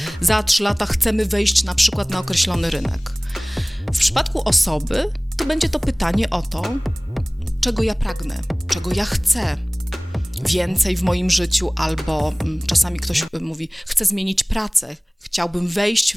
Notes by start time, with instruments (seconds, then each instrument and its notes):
Already playing: 808-style bass E3
0.07 snare, clap, closed hi-hat
0.13 808-style bass C2
0.28 808-style bass C2, kick
0.39 closed hi-hat
0.59 closed hi-hat
0.69 808-style bass C2, kick
0.79 closed hi-hat
0.90 808-style bass C2, kick, closed hi-hat
1.21 closed hi-hat
1.52 closed hi-hat
1.72 closed hi-hat
1.93 808-style bass C3, kick
2.03 closed hi-hat
2.10 snare, clap, closed hi-hat
2.16 closed hi-hat
2.23 closed hi-hat
2.30 808-style bass E2, closed hi-hat
2.37 closed hi-hat
2.44 closed hi-hat
2.54 808-style bass F1, kick, closed hi-hat, crash
2.75 808-style bass G1, closed hi-hat
2.85 808-style bass F1, kick
2.95 808-style bass F1
3.16 closed hi-hat
3.23 closed hi-hat
3.29 closed hi-hat
3.36 808-style bass C2, snare, clap
3.57 808-style bass F1, kick
3.67 closed hi-hat
3.77 808-style bass G#2
3.88 808-style bass G#1, kick
3.97 closed hi-hat
4.08 808-style bass C3
4.19 808-style bass F1, closed hi-hat
4.39 808-style bass G#1, closed hi-hat
4.49 808-style bass F1, kick
4.80 closed hi-hat
4.87 closed hi-hat
4.94 closed hi-hat
5.32 closed hi-hat
5.42 snare, clap, closed hi-hat
5.52 closed hi-hat
5.62 808-style bass F1, kick, open hi-hat
5.83 808-style bass F1, kick, closed hi-hat
6.04 closed hi-hat
6.14 808-style bass F1, kick
6.24 808-style bass F1
6.45 closed hi-hat
6.51 808-style bass G#2, closed hi-hat
6.58 closed hi-hat
6.65 snare, clap
6.70 808-style bass F1
6.86 808-style bass F1, kick
6.96 closed hi-hat
7.06 808-style bass C3
7.16 808-style bass F1, kick
7.26 closed hi-hat
7.37 808-style bass F2
7.47 808-style bass F1, closed hi-hat
7.68 closed hi-hat
7.78 808-style bass F1, kick
8.09 cross-stick, closed hi-hat
8.16 closed hi-hat
8.23 closed hi-hat
8.29 808-style bass C2, closed hi-hat
8.36 808-style bass F1, closed hi-hat
8.43 closed hi-hat
8.50 808-style bass F2, kick
8.60 closed hi-hat
8.70 snare, clap, closed hi-hat
8.78 808-style bass G#1, closed hi-hat
8.84 closed hi-hat
8.91 808-style bass F1, kick, cross-stick, closed hi-hat
9.12 808-style bass A#1, kick, closed hi-hat
9.32 808-style bass C2, closed hi-hat
9.43 808-style bass A#1, kick
9.53 808-style bass A#1
9.73 closed hi-hat
9.80 closed hi-hat
9.87 closed hi-hat
9.93 808-style bass F2, snare, clap
10.14 808-style bass A#1, kick
10.25 closed hi-hat
10.35 808-style bass C#3
10.45 808-style bass C#2, kick
10.55 closed hi-hat
10.66 808-style bass F3
10.76 808-style bass A#1, closed hi-hat
10.97 808-style bass C#2, closed hi-hat
11.07 808-style bass A#1, kick
11.38 closed hi-hat
11.44 closed hi-hat
11.51 closed hi-hat
11.89 closed hi-hat
11.99 snare, clap, closed hi-hat
12.09 closed hi-hat
12.19 808-style bass A#1, kick, open hi-hat
12.40 808-style bass C2, kick, closed hi-hat
12.61 closed hi-hat
12.71 808-style bass C2, kick
12.81 808-style bass C2
13.02 closed hi-hat
13.09 808-style bass E3, closed hi-hat
13.16 closed hi-hat
13.22 snare, clap